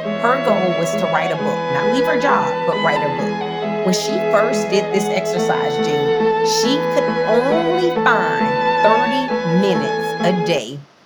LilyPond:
<<
  \new Staff \with { instrumentName = "Violin" } { \time 12/8 \key e \major \tempo 4. = 45 e''4~ e''16 fis''16 gis''4 a''8 b''16 a''16 gis''16 fis''16 e''16 dis''16 e''8. dis''16 fis''16 e''16 | fis''4 a''8 gis''4 fis''8 a''4. gis''4. | }
  \new Staff \with { instrumentName = "Violin" } { \time 12/8 \key e \major cis''4. b'4. gis'2. | a'4. b'4. a'8 b'8 cis''8 b'8 a'8 gis'8 | }
  \new Staff \with { instrumentName = "Viola" } { \clef bass \time 12/8 \key e \major gis8 gis8 gis8 gis8 gis8 gis8 gis8 gis8 gis8 gis8 gis8 gis8 | a8 a8 a8 a8 a8 a8 a8 a8 a8 a8 a8 a8 | }
  \new Staff \with { instrumentName = "Cello" } { \clef bass \time 12/8 \key e \major e,4. e,4. e,4. e,4. | e,4. e,4. e,4. e,4. | }
>>